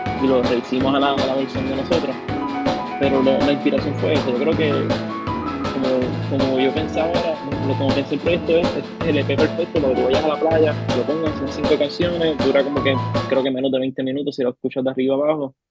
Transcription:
<<
  \new Staff \with { instrumentName = "Upright piano" } { \time 4/4 \key a \major \tempo 4 = 160 \tuplet 3/2 { fis''8 b''8 fis''8 } e''2. | r2 \tuplet 3/2 { fis''8 b''8 fis''8 fis''8 b''8 fis''8 } | \tuplet 3/2 { fis''8 b''8 fis''8 } <d'' fis''>2. | r8 e'''8 r8 cis'''8 b''8 <dis''' e'''>8 <dis''' e'''>4 |
r4. <a' f'' fis''>8 <a' fis''>8 <a' fis''>8 <cis'' a''>8 <cis'' a''>8 | <cis'' a''>8 a''2. r8 | r2 r8 <a' f'' fis''>8 <a' fis''>8 <a' fis''>8 | <g' e''>8 <g' e''>8 <g' e''>8 <e' cis''>8 <e' cis''>8 <e' cis''>8 a'4 |
r2 <c''' cis'''>8 b''8 cis'''8 a''8 | }
  \new Staff \with { instrumentName = "Steel-string acoustic guitar" } { \time 4/4 \key a \major <e gis b cis' gis'>8 <b cis' gis'>8 <e gis b cis' gis'>8 <b cis' gis'>8 <gis b cis' gis'>8 <b cis' gis'>8 <e gis b cis' gis'>8 <b cis' gis'>8 | <e gis b cis' gis'>8 <b cis' gis'>8 <e gis b cis' gis'>8 <b cis' gis'>8 <gis b cis' gis'>8 <b cis' gis'>8 <e gis b cis' gis'>8 <b cis' gis'>8 | <d fis b fis' a'>8 <b fis' a'>8 <d fis b fis' a'>8 <b fis' a'>8 <fis b fis' a'>8 <b fis' a'>8 <d fis b fis' a'>8 <b fis' a'>8 | <a, e fis a cis' a'>8 <fis a cis' a'>8 <a, e fis a cis' a'>8 <fis a cis' a'>8 <gis b cis' gis'>8 <b cis' gis'>8 <e gis b cis' gis'>8 <b cis' gis'>8 |
<a, e fis a cis' a'>8 <fis a cis' a'>8 <a, e fis a cis' a'>8 <fis a cis' a'>8 <fis a cis' a'>8 <fis a cis' a'>8 <a, e fis a cis' a'>8 <fis a cis' a'>8 | <a, e fis a cis' a'>8 <fis a cis' a'>8 <a, e fis a cis' a'>8 <fis a cis' a'>8 <fis a cis' a'>8 <fis a cis' a'>8 <a, e fis a cis' a'>8 <fis a cis' a'>8 | <a, e fis a cis' a'>8 <fis a cis' a'>8 <a, e fis a cis' a'>8 <fis a cis' a'>8 <fis a cis' a'>8 <fis a cis' a'>8 <a, e fis a cis' a'>8 <fis a cis' a'>8 | <a, e fis a cis' a'>8 <fis a cis' a'>8 <a, e fis a cis' a'>8 <fis a cis' a'>8 <fis a cis' a'>8 <fis a cis' a'>8 <a, e fis a cis' a'>8 <fis a cis' a'>8 |
<d fis a fis' b'>8 <a fis' b'>8 <d fis a fis' b'>8 <a fis' b'>8 <fis a fis' b'>8 <a fis' b'>8 <d fis a fis' b'>8 <a fis' b'>8 | }
  \new Staff \with { instrumentName = "Clean electric guitar" } { \clef bass \time 4/4 \key a \major <e, b,>8 <e, b,>8 <e, b,>8 <e, b,>8 <e, cis>8 <e, cis>8 <e, b,>8 <e, b,>8 | <e, b,>8 <e, b,>8 <e, b,>8 <e, b,>8 <e, cis>8 <e, cis>8 e,8 <e, b,>8 | <d a>8 <d a>8 <d a>8 <d a>8 <d b>8 <d b>8 <d a>8 <d a>8 | <a, e>8 <a, e>8 <a, e>8 <a, e>8 <e, b,>8 <e, cis>8 <e, b,>8 <e, b,>8 |
r1 | r1 | r1 | r1 |
r1 | }
  \new Staff \with { instrumentName = "Upright bass" } { \clef bass \time 4/4 \key a \major e,,4. r8 b,,4. r8 | e,,4. r8 b,,8 r8 cis,8 r8 | d,4. r8 a,,4. r8 | a,,4. r8 e,,4. r8 |
a,,4. r8 e,,4. r8 | a,,4. r8 e,,4. r8 | a,,4. r8 e,,4. r8 | a,,4. r8 e,,4. r8 |
d,4. r8 a,,4. r8 | }
  \new DrumStaff \with { instrumentName = "Drums" } \drummode { \time 4/4 <bd sn>16 sn16 sn8 <hhp bd sn>8 sn16 sn16 <bd sn>8 sn8 <hhp bd sn>8 sn8 | <bd sn>16 sn16 sn8 <hhp bd sn>8 sn8 <bd sn>8 sn8 <hhp bd sn>8 sn8 | <bd sn>16 sn16 sn8 <hhp bd sn>8 sn8 <bd sn>8 sn8 <hhp bd sn>8 sn8 | <bd sn>16 sn16 sn8 <hhp bd sn>8 sn8 <bd sn>8 sn8 <hhp bd sn>8 sn8 |
<bd sn>16 sn16 sn8 <hhp bd sn>8 sn16 sn16 <bd sn>8 sn8 <hhp bd sn>8 sn8 | <bd sn>16 sn16 sn8 <hhp bd sn>8 sn16 sn16 <bd sn>8 sn8 <hhp bd sn>8 sn8 | <bd sn>16 sn16 sn8 <hhp bd sn>8 sn8 <bd sn>8 sn8 <hhp bd sn>8 sn8 | <bd sn>16 sn16 sn8 <hhp bd sn>8 sn8 <bd sn>8 sn8 <hhp bd sn>8 sn8 |
<bd sn>16 sn16 sn8 <hhp bd sn>8 sn8 <bd sn>8 sn8 <hhp bd sn>8 sn8 | }
>>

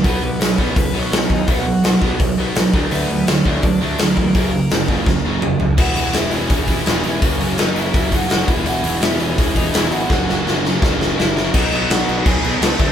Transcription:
<<
  \new Staff \with { instrumentName = "Overdriven electric guitar" } { \time 4/4 \key e \lydian \tempo 4 = 167 <b b'>4 <cis' cis''>4 <b b'>8 <cis' cis''>4 <dis' dis''>8 | <fis' fis''>2 r2 | <b b'>4 <cis' cis''>4 <d' d''>4. <ais ais'>8~ | <ais ais'>2. r4 |
<fis' fis''>4 <e' e''>8 <cis' cis''>8 <dis' dis''>8 <e' e''>8 <dis' dis''>8 <cis' cis''>8~ | <cis' cis''>4 <dis' dis''>8 <e' e''>4 <fis' fis''>4 r8 | <fis' fis''>4 <e' e''>8 <cis' cis''>4 <dis' dis''>8 <e' e''>8 <fis' fis''>8~ | <fis' fis''>4. r4. <e' e''>4 |
<dis' dis''>4 <fis' fis''>4 <gis' gis''>4 <a' a''>4 | }
  \new Staff \with { instrumentName = "Distorted electric guitar" } { \time 4/4 \key e \lydian <b, fis b>8 <b, fis>8 <b, fis>8 <b, fis b>8 <b, fis>8 <b, fis b>8 <b, fis>8 <b, fis>8 | <b, fis b>8 <b, fis>8 <b, fis>8 <b, fis b>8 <b, fis>8 <b, fis b>8 <b, fis>8 <d fis a>8 | <d fis a>8 <d fis>8 <d fis>8 <d fis a>8 <d fis>8 <d fis a>8 <d fis>8 <d fis>8 | <fis, cis fis>8 <fis, cis>8 <fis, cis>8 <fis, cis fis>8 <fis, cis>8 <fis, cis fis>8 <fis, cis>8 <fis, cis>8 |
<e b e' gis'>8 <e b e' gis'>8 <e b e' gis'>8 <e b e' gis'>8 <e b e' gis'>8 <e b e' gis'>8 <e b e' gis'>8 <e b e' gis'>8 | <fis ais cis' fis'>8 <fis ais cis' fis'>8 <fis ais cis' fis'>8 <fis ais cis' fis'>8 <fis ais cis' fis'>8 <fis ais cis' fis'>8 <fis ais cis' fis'>8 <e b e' gis'>8 | <e b e' gis'>8 <e b e' gis'>8 <e b e' gis'>8 <e b e' gis'>8 <e b e' gis'>8 <e b e' gis'>8 <e b e' gis'>8 <e b e' gis'>8 | <fis ais cis' fis'>8 <fis ais cis' fis'>8 <fis ais cis' fis'>8 <fis ais cis' fis'>8 <fis ais cis' fis'>8 <fis ais cis' fis'>8 <fis ais cis' fis'>8 <fis ais cis' fis'>8 |
<b, fis b dis'>8 <b, fis b dis'>8 <b, fis b dis'>8 <b, fis b dis'>8 <b, fis b dis'>8 <b, fis b dis'>8 <b, fis b dis'>8 <d fis a d'>8 | }
  \new Staff \with { instrumentName = "Distorted electric guitar" } { \clef bass \time 4/4 \key e \lydian <b, fis b>8 <b, fis>8 <b, fis>8 <b, fis b>8 <b, fis>8 <b, fis b>8 <b, fis>8 <b, fis>8 | <b, fis b>8 <b, fis>8 <b, fis>8 <b, fis b>8 <b, fis>8 <b, fis b>8 <b, fis>8 <d a d'>8 | <d a d'>8 <d a>8 <d a>8 <d a d'>8 <d a>8 <d a d'>8 <d a>8 <d a>8 | <fis, cis fis>8 <fis, cis>8 <fis, cis>8 <fis, cis fis>8 <fis, cis>8 <fis, cis fis>8 <fis, cis>8 <fis, cis>8 |
<e, b, e>8 <e, b, e>8 <e, b, e>8 <e, b, e>8 <e, b, e>8 <e, b, e>8 <e, b, e>8 <e, b, e>8 | <fis, cis fis>8 <fis, cis fis>8 <fis, cis fis>8 <fis, cis fis>8 <fis, cis fis>8 <fis, cis fis>8 <fis, cis fis>8 <e, b, e>8 | <e, b, e>8 <e, b, e>8 <e, b, e>8 <e, b, e>8 <e, b, e>8 <e, b, e>8 <e, b, e>8 <e, b, e>8 | <fis, cis fis>8 <fis, cis fis>8 <fis, cis fis>8 <fis, cis fis>8 <fis, cis fis>8 <fis, cis fis>8 <fis, cis fis>8 <fis, cis fis>8 |
<b, fis b>8 <b, fis b>8 <b, fis b>8 <b, fis b>8 <b, fis b>8 <b, fis b>8 <b, fis b>8 <d a d'>8 | }
  \new Staff \with { instrumentName = "Picked electric bass" } { \clef bass \time 4/4 \key e \lydian b,,8 b,,8 b,,8 b,,8 fis,,8 b,,8 b,,8 dis,8 | b,,4 b,,8 b,,8 b,,8 b,,8 b,,8 d,8 | d,8 d,8 d,8 d,8 a,,8 d,8 d,8 e,8 | fis,,4 fis,,8 fis,,8 fis,,8 fis,,8 fis,,8 fis,,8 |
e,,8 e,,8 e,,8 e,,8 e,,4 e,,8 e,,8 | fis,,8 fis,,8 fis,,4 fis,,4 fis,,8 e,,8 | e,,8 e,,8 e,,8 e,,8 e,,4 e,,8 gis,,8 | fis,,8 fis,,8 fis,,4 fis,,4 fis,,4 |
b,,8 b,,8 b,,8 b,,8 b,,8 b,,8 cis,8 d,8 | }
  \new DrumStaff \with { instrumentName = "Drums" } \drummode { \time 4/4 <hho bd>4 <hho sn>8 bd8 <hho bd>4 <hho sn>8 bd8 | <hho bd>4 <hho sn>8 bd8 <hho bd>4 <hho sn>8 bd8 | hho4 <hho sn>8 bd8 <hho bd>4 <hho sn>8 bd8 | <hho bd>4 <hho sn>8 bd8 <bd sn>4 toml8 tomfh8 |
<cymc bd>8 hho8 <hho sn>8 hho8 <hho bd>8 <hho bd>8 <hho sn>8 hho8 | <hho bd>8 hho8 <hho sn>8 hho8 <hho bd>8 <hho bd>8 <hho sn>8 <hho bd>8 | hho8 hho8 <hho sn>8 hho8 <hho bd>8 <hho bd>8 <hho sn>8 hho8 | <bd sn>8 sn8 sn8 sn8 <bd sn>8 sn8 sn8 sn8 |
<cymc bd>8 cymc8 <cymc sn>8 cymc8 <cymc bd>8 cymc8 <cymc sn>8 <cymc bd>8 | }
>>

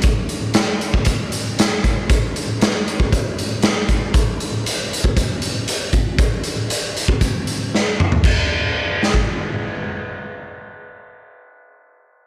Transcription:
\new DrumStaff \with { instrumentName = "Drums" } \drummode { \time 4/4 \tempo 4 = 117 <hh bd>8 hh8 <hh sn>8 hh16 bd16 <hh bd>8 hh8 <hh sn>8 <hh bd>8 | <hh bd>8 hh8 <hh sn>8 hh16 bd16 <hh bd>8 hh8 <hh sn>8 <hh bd>8 | <hh bd>8 hh8 hh8 hh16 bd16 <hh bd>8 hh8 hh8 <hh bd>8 | <hh bd>8 hh8 hh8 hh16 bd16 <hh bd>8 hh8 sn8 toml16 tomfh16 |
<cymc bd>4 r8 sn16 bd16 r4 r4 | r4 r4 r4 r4 | }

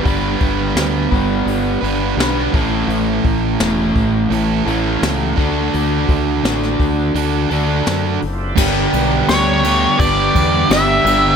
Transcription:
<<
  \new Staff \with { instrumentName = "Lead electric guitar" } { \time 4/4 \key g \lydian \tempo 4 = 85 r1 | r1 | r1 | r4 cis''4 d''4 e''4 | }
  \new Staff \with { instrumentName = "Tonewheel organ" } { \time 4/4 \key g \lydian << { r1 | r1 | r1 | <c' d' e' f' g' a' b' c'' d'' e'' f''>8 r2. r8 | } \\ { r1 | r1 | r1 | <b d' g' b'>1 | } >> }
  \new Staff \with { instrumentName = "Overdriven electric guitar" } { \time 4/4 \key g \lydian <g b d' b'>4. <g b d' b'>4. <g b d' b'>8 <a, e a cis' e' a'>8~ | <a, e a cis' e' a'>4 <a, e a cis' e' a'>4. <a, e a cis' e' a'>4 <d d' fis' a'>8~ | <d d' fis' a'>4 <d d' fis' a'>4. <d d' fis' a'>4 r8 | <g, d g b d' g'>4 <g, d g b d' g'>8 <g, d g b d' g'>8 <g, d g b d' g'>4 <g, d g b d' g'>8 <g, d g b d' g'>8 | }
  \new Staff \with { instrumentName = "Overdriven electric guitar" } { \time 4/4 \key g \lydian <g b d' b'>2~ <g b d' b'>8 <g b d' b'>8 <g b d' b'>8 <a, a cis' e' a'>8~ | <a, a cis' e' a'>2 <a, a cis' e' a'>8 <a, a cis' e' a'>4 <d d' fis' a'>8~ | <d d' fis' a'>2 <d d' fis' a'>8 <d d' fis' a'>4 r8 | <g, d g b d' g'>4 <g, d g b d' g'>8 <g, d g b d' g'>8 <g, d g b d' g'>4 <g, d g b d' g'>8 <g, d g b d' g'>8 | }
  \new Staff \with { instrumentName = "Fingered electric bass" } { \clef bass \time 4/4 \key g \lydian g,,8 g,,8 d,8 g,,8 g,,8 g,,8 b,,8 a,,8 | a,,8 a,,8 e,,8 a,,8 a,,8 a,,8 cis,8 d,8 | d,8 d,8 a,,8 d,8 d,8 d,8 fis,8 fis,,8 | g,,8 b,,8 d,4 g,,8 e,8 g,,8 g,,8 | }
  \new DrumStaff \with { instrumentName = "Drums" } \drummode { \time 4/4 <hho bd>8 <hho bd>8 <hho sn>8 <hho bd>8 hho8 hho8 <hho sn>8 <hho bd>8 | hho8 <hho bd>8 <hho sn>8 <hho bd>8 hho8 hho8 <hho sn>8 <hho bd>8 | hho8 <hho bd>8 <hho sn>16 sn16 <hho bd>8 hho8 hho8 <hho sn>8 hho8 | <cymc bd>8 cymc8 <cymc sn>8 cymc8 <cymc bd>8 <cymc bd>8 <cymc sn>8 cymc8 | }
>>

